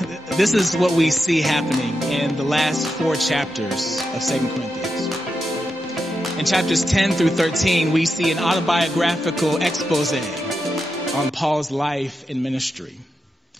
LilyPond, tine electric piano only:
\new Staff \with { instrumentName = "Tine electric piano" } { \time 4/4 \key c \mixolydian \tempo 4 = 106 r8. <e bes c' d' g'>16 r4. <e bes c' d' bes'>16 <e bes c' d' a''>8. <e bes c' d' bes'>8~ | <e bes c' d' bes'>8. <e bes c' d' g'>16 r2 r8 <e bes c' d' g'>16 r16 | r8. <f a c' e' g'>16 r4. <f a c' e' c''>16 <f a c' a' e''>8. <f a c' c'' e''>8~ | <f a c' c'' e''>8. <f a c' e' g'>16 r4. r16 <f a c' a' e''>8. r16 <f c' d' e' a'>16 |
r8. <f c' d' e' a'>16 r4. r16 <f c' d' e' a'>16 r4 | }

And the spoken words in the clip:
this is what we see happening in the last four chapters of Second Corinthians. In chapters 10 through 13, we see an autobiographical expose on Paul's life and ministry.